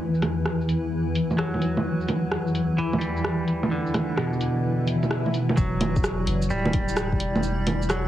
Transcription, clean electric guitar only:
1.38 2.96 F#3 medium
2.78 4.36 E3 medium
2.99 4.53 G3 soft
3.71 5.29 D3 medium
4.18 5.75 B2 medium
5.57 7.15 F#3 medium
6.50 8.07 G3 medium
7.90 8.07 F#3 medium

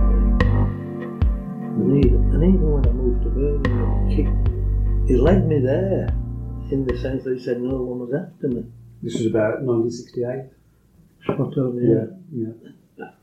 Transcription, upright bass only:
0.00 0.37 G1 medium
0.41 0.61 G1 medium
2.03 3.62 G1 medium
3.65 5.24 G1 medium
5.27 6.86 A#1 medium
6.89 7.10 A#1 medium
8.52 10.10 A#1 medium
10.14 10.94 A#1 medium
10.94 11.72 F1 medium

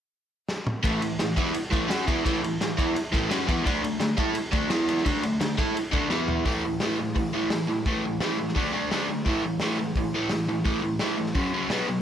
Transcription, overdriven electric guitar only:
0.83 1.00 A2 medium
0.83 1.01 E3 medium
0.83 1.01 A3 medium
1.01 1.16 A2 medium
1.01 1.16 E3 medium
1.19 1.33 A2 medium
1.19 1.34 E3 medium
1.36 1.54 E3 medium
1.36 1.54 B3 loud
1.36 1.54 E4 medium
1.55 muted overdriven electric guitar stroke medium
1.71 1.88 A2 medium
1.71 1.89 E3 medium
1.71 1.89 A3 loud
1.89 2.06 F#3 medium
1.89 2.06 C#4 medium
1.89 2.07 F#4 loud
2.07 2.24 E3 medium
2.07 2.25 B3 loud
2.07 2.25 E4 loud
2.24 2.41 A2 medium
2.24 2.41 E3 loud
2.24 2.42 A3 loud
2.42 2.56 A2 medium
2.42 2.57 E3 medium
2.61 2.75 A2 medium
2.61 2.75 E3 medium
2.77 2.94 E3 medium
2.77 2.95 B3 loud
2.77 2.95 E4 loud
2.95 muted overdriven electric guitar stroke medium
3.12 3.29 A2 medium
3.12 3.30 E3 medium
3.12 3.30 A3 loud
3.29 3.46 F#3 loud
3.29 3.47 C#4 medium
3.29 3.48 F#4 loud
3.47 3.64 E3 loud
3.47 3.65 B3 medium
3.47 3.65 E4 loud
3.64 3.81 D3 medium
3.64 3.82 A3 medium
3.64 3.83 D4 loud
3.82 3.96 D3 medium
3.82 3.97 A3 medium
4.00 4.14 D3 medium
4.00 4.14 A3 medium
4.17 4.35 A3 medium
4.17 4.35 E4 loud
4.17 4.35 A4 loud
4.35 muted overdriven electric guitar stroke medium
4.52 4.69 D3 medium
4.52 4.70 A3 medium
4.52 4.70 D4 medium
4.70 5.04 E3 medium
4.70 5.04 B3 loud
4.70 5.05 E4 loud
5.04 5.21 D3 medium
5.04 5.21 A3 medium
5.04 5.23 D4 loud
5.22 5.37 D3 medium
5.22 5.37 A3 medium
5.40 5.54 D3 medium
5.40 5.54 A3 medium
5.57 5.75 A3 loud
5.57 5.75 E4 loud
5.57 5.75 A4 loud
5.75 muted overdriven electric guitar stroke medium
5.92 6.09 D3 medium
5.92 6.10 A3 medium
5.92 6.10 D4 medium
6.10 6.44 E3 medium
6.10 6.45 B3 loud
6.10 6.45 E4 loud
6.45 6.62 A2 medium
6.45 6.62 E3 medium
6.45 6.62 A3 medium
6.65 6.79 A2 medium
6.65 6.80 E3 medium
6.81 6.97 A2 medium
6.81 6.97 E3 medium
6.81 6.98 A3 medium
6.99 7.14 A2 medium
6.99 7.15 E3 medium
7.15 7.31 A2 medium
7.15 7.31 E3 medium
7.33 7.50 A2 medium
7.33 7.50 E3 medium
7.33 7.50 A3 medium
7.51 7.67 A2 medium
7.51 7.67 E3 medium
7.68 7.84 A2 medium
7.68 7.85 E3 medium
7.87 8.03 A2 medium
7.87 8.03 E3 medium
7.87 8.03 A3 medium
8.04 8.20 A2 medium
8.04 8.20 E3 medium
8.21 8.37 A2 medium
8.21 8.37 E3 loud
8.21 8.38 A3 loud
8.38 8.54 A2 medium
8.38 8.54 E3 medium
8.55 8.72 D3 medium
8.55 8.72 A3 medium
8.55 8.73 D4 medium
8.73 8.89 D3 medium
8.73 8.90 A3 medium
8.73 8.90 D4 loud
8.91 9.07 D3 medium
8.91 9.08 A3 medium
8.91 9.08 D4 loud
9.08 9.24 D3 medium
9.08 9.24 A3 medium
9.25 9.42 A2 medium
9.25 9.42 E3 medium
9.25 9.43 A3 medium
9.44 9.59 A2 medium
9.44 9.59 E3 medium
9.61 9.77 A2 medium
9.61 9.78 E3 loud
9.61 9.78 A3 medium
9.79 9.94 A2 medium
9.79 9.94 E3 medium
9.97 10.12 A2 medium
9.97 10.12 E3 medium
10.14 10.30 A2 medium
10.14 10.30 E3 medium
10.14 10.31 A3 loud
10.32 10.47 A2 medium
10.32 10.47 E3 medium
10.49 10.63 A2 medium
10.49 10.64 E3 medium
10.64 10.81 A2 medium
10.64 10.81 E3 medium
10.64 10.82 A3 medium
10.82 10.99 A2 medium
10.82 10.98 E3 medium
11.00 11.16 A2 medium
11.00 11.17 E3 medium
11.00 11.17 A3 medium
11.18 11.34 A2 medium
11.18 11.34 E3 medium
11.35 11.52 F#2 medium
11.35 11.52 C#3 loud
11.35 11.52 F#3 loud
11.54 11.70 F#2 medium
11.54 11.70 C#3 medium
11.54 11.70 F#3 medium
11.70 11.87 B2 medium
11.70 11.87 F#3 medium
11.70 11.88 B3 medium
11.88 12.01 B2 medium
11.88 12.01 F#3 medium

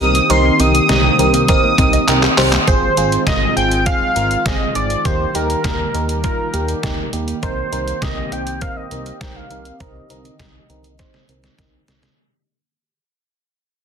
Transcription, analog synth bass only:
0.00 0.21 C2 loud
0.30 0.51 C2 loud
0.60 0.80 C2 loud
0.89 1.10 C2 loud
1.19 1.50 C2 loud
1.78 1.99 C2 loud
2.08 2.29 C2 loud
2.38 2.59 C2 loud
2.68 2.88 G#1 loud
2.97 3.18 G#1 loud
3.27 3.48 G#1 loud
3.57 3.88 G#1 loud
4.16 4.37 G#1 loud
4.46 4.66 G#1 loud
4.75 4.96 G#1 medium
5.05 5.26 D#2 loud
5.35 5.56 D#2 loud
5.64 5.85 D#2 loud
5.94 6.25 D#2 medium
6.54 6.74 D#2 medium
6.83 7.04 D#2 loud
7.13 7.34 D#2 medium
7.43 7.64 C2 loud
7.72 7.93 C2 loud
8.02 8.23 C2 medium
8.32 8.63 C2 medium
8.91 9.12 C2 medium
9.21 9.42 C2 medium
9.51 9.72 C2 medium
9.80 10.01 C2 loud
10.10 10.31 C2 loud
10.39 10.60 C2 medium
10.70 11.01 C2 medium
11.29 11.50 C2 loud
11.59 11.79 C2 medium
11.88 12.09 C2 medium

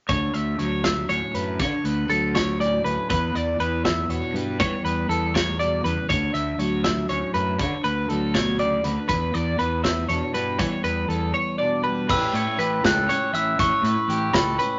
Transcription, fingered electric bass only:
0.09 0.32 D2 medium
0.34 0.57 D2 medium
0.59 1.05 D2 medium
1.08 1.20 D2 medium
1.34 1.61 F#2 medium
1.59 1.71 D3 medium
1.84 2.07 D2 medium
2.08 2.80 D2 medium
2.83 2.95 D2 medium
3.10 3.33 E2 medium
3.34 3.57 E2 medium
3.59 4.05 E2 medium
4.08 4.20 E2 medium
4.33 4.60 G2 medium
4.60 4.71 E3 medium
4.83 5.06 E2 medium
5.08 5.80 E2 medium
5.84 5.96 E2 medium
6.10 6.32 D2 medium
6.33 6.56 D2 medium
6.58 7.04 D2 medium
7.09 7.20 D2 medium
7.34 7.61 F#2 medium
7.59 7.71 D3 loud
7.84 8.07 D2 medium
8.09 8.80 D2 medium
8.84 8.95 D2 medium
9.09 9.32 E2 medium
9.34 9.57 E2 medium
9.59 10.05 E2 medium
10.08 10.20 E2 medium
10.33 10.59 G2 medium
10.59 10.70 E3 medium
10.83 11.06 E2 medium
11.08 11.31 E2 medium
12.09 12.21 A1 medium
12.32 12.44 A2 loud
12.58 12.81 A1 medium
12.84 13.07 C#2 loud
13.33 13.56 A1 medium
13.59 13.70 A1 loud
13.82 13.94 A2 loud
14.08 14.31 A1 medium
14.34 14.56 C#2 medium

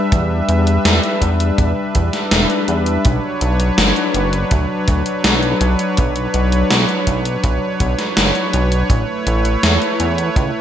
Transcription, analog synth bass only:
0.12 0.42 E2 medium
0.49 0.78 E2 medium
0.85 1.00 E2 loud
1.22 1.52 E2 medium
1.58 1.73 E2 medium
1.95 2.10 E2 loud
2.31 2.46 E1 loud
2.68 2.98 E2 medium
3.05 3.20 B1 loud
3.41 3.71 B1 loud
3.78 3.93 F#1 medium
4.15 4.44 F#1 loud
4.51 4.66 D2 loud
4.88 5.03 D2 loud
5.24 5.54 B1 loud
5.61 5.76 B1 medium
5.98 6.28 B1 loud
6.34 6.64 B1 medium
6.71 6.86 B1 loud
7.07 7.37 B1 medium
7.44 7.59 B1 medium
7.80 7.95 B1 medium
8.17 8.32 F#1 loud
8.54 8.83 B1 medium
8.90 9.05 A1 loud
9.27 9.56 A1 loud
9.63 9.78 E2 medium
10.00 10.30 E2 loud
10.36 10.51 C#2 loud

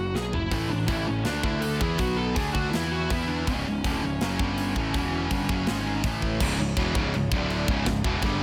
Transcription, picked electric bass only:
0.00 0.14 F#1 medium
0.14 0.32 B1 medium
0.34 0.51 F#1 medium
0.52 0.69 A1 medium
0.73 0.88 A1 medium
0.88 1.06 A1 loud
1.10 1.25 A1 medium
1.26 1.43 D2 medium
1.44 1.79 D2 medium
1.81 1.98 E2 medium
1.99 2.34 B1 medium
2.36 2.54 D2 medium
2.55 2.73 D2 medium
2.74 3.08 E2 medium
3.11 3.45 E2 medium
3.47 3.65 C#1 medium
3.68 3.84 C#1 medium
3.85 4.02 D1 medium
4.05 4.21 C#1 medium
4.22 4.39 F#1 medium
4.40 4.74 G1 medium
4.76 4.93 A1 medium
4.94 5.29 E1 medium
5.31 5.48 G1 loud
5.49 5.67 F#1 medium
5.69 6.03 G#1 medium
6.04 6.38 A1 medium
6.41 6.58 C#1 medium
6.60 6.76 C#1 medium
6.77 6.94 E1 loud
6.95 7.13 C#1 loud
7.14 7.31 C#1 medium
7.32 7.66 D1 medium
7.68 7.85 C#1 medium
7.87 8.04 C#1 medium
8.04 8.22 E1 loud
8.23 8.40 G1 loud

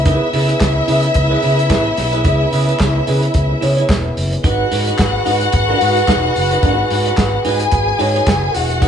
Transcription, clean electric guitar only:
0.06 0.27 E4 medium
0.06 0.27 G#4 medium
0.06 0.28 B4 loud
0.33 0.49 E4 medium
0.33 0.48 G#4 medium
0.33 0.47 B4 medium
0.49 0.63 E4 soft
0.49 0.62 G#4 medium
0.49 0.62 B4 medium
0.76 muted clean electric guitar stroke soft
0.88 1.08 E4 medium
0.88 1.03 G#4 medium
0.88 1.02 B4 medium
1.03 muted clean electric guitar stroke soft
1.15 muted clean electric guitar stroke soft
1.30 1.41 E4 medium
1.30 1.42 G#4 medium
1.30 1.43 B4 medium
1.42 1.59 E4 medium
1.42 1.58 G#4 medium
1.42 1.57 B4 medium
1.58 muted clean electric guitar stroke soft
1.70 1.90 E4 medium
1.70 1.85 G#4 medium
1.70 1.84 B4 loud
1.85 muted clean electric guitar stroke soft
1.98 muted clean electric guitar stroke soft
2.12 2.23 E4 soft
2.12 2.24 G#4 soft
2.12 2.25 B4 medium
2.24 2.44 E4 medium
2.24 2.45 G#4 medium
2.24 2.46 B4 medium
2.52 2.68 E4 medium
2.52 2.67 G#4 medium
2.52 2.66 B4 medium
2.67 2.82 E4 medium
2.67 2.81 G#4 medium
2.67 2.81 B4 medium
2.95 muted clean electric guitar stroke soft
3.07 3.27 E4 medium
3.07 3.23 G#4 medium
3.07 3.21 B4 medium
3.22 muted clean electric guitar stroke soft
3.35 muted clean electric guitar stroke soft
3.49 muted clean electric guitar stroke soft
3.61 3.78 E4 medium
3.61 3.77 G#4 medium
3.61 3.76 C#5 medium
3.77 3.88 E4 medium
3.77 3.88 G#4 medium
3.77 3.90 C#5 medium
3.89 muted clean electric guitar stroke soft
4.05 muted clean electric guitar stroke soft
4.32 muted clean electric guitar stroke soft
4.44 4.64 D#4 medium
4.44 4.64 F#4 medium
4.44 4.65 B4 loud
4.71 4.88 D#4 medium
4.71 4.87 F#4 medium
4.71 4.86 B4 medium
4.87 5.01 D#4 medium
4.87 5.01 F#4 medium
4.87 5.00 B4 medium
5.14 muted clean electric guitar stroke soft
5.26 5.46 D#4 medium
5.26 5.41 F#4 medium
5.26 5.40 B4 medium
5.41 muted clean electric guitar stroke soft
5.53 muted clean electric guitar stroke soft
5.69 5.79 D#4 medium
5.69 5.81 F#4 medium
5.69 5.82 B4 medium
5.81 5.97 D#4 medium
5.81 5.97 F#4 medium
5.81 5.96 B4 medium
5.97 muted clean electric guitar stroke soft
6.09 6.28 D#4 medium
6.09 6.24 F#4 medium
6.09 6.23 B4 medium
6.24 muted clean electric guitar stroke soft
6.36 muted clean electric guitar stroke soft
6.51 6.62 D#4 soft
6.51 6.63 F#4 medium
6.51 6.64 B4 medium
6.63 6.84 D#4 medium
6.63 6.84 F#4 medium
6.63 6.85 B4 medium
6.90 7.06 D#4 soft
6.90 7.05 F#4 medium
6.90 7.04 B4 medium
7.06 7.20 D#4 soft
7.06 7.19 F#4 medium
7.06 7.19 B4 medium
7.33 muted clean electric guitar stroke soft
7.45 7.65 D#4 medium
7.45 7.61 F#4 medium
7.45 7.59 B4 medium
7.60 muted clean electric guitar stroke medium
7.72 muted clean electric guitar stroke soft
7.87 muted clean electric guitar stroke soft
7.99 8.15 D#4 medium
7.99 8.14 F#4 medium
7.99 8.13 C#5 medium
8.14 8.26 D#4 soft
8.14 8.27 F#4 medium
8.14 8.28 C#5 medium
8.27 muted clean electric guitar stroke soft
8.43 muted clean electric guitar stroke soft
8.70 muted clean electric guitar stroke soft
8.82 8.88 D#4 medium
8.82 8.88 G#4 medium
8.82 8.88 B4 medium

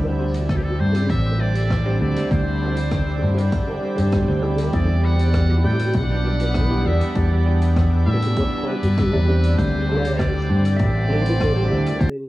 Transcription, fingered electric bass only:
0.00 0.77 D2 loud
0.80 1.07 G2 medium
1.10 1.98 A1 loud
2.01 2.14 D2 medium
2.31 3.19 D2 medium
3.22 3.49 G2 medium
3.98 4.25 G2 medium
4.28 4.71 D2 medium
4.74 5.62 E2 loud
5.65 5.91 A2 medium
5.95 6.83 B1 loud
6.86 6.99 E2 loud
7.16 8.04 E2 loud
8.07 8.34 A2 medium
8.83 9.10 G2 medium
9.13 9.56 E2 loud
9.58 10.46 D2 loud
10.50 10.76 G2 medium
10.80 11.68 A1 loud
11.71 11.84 D2 medium
12.01 12.10 D2 loud

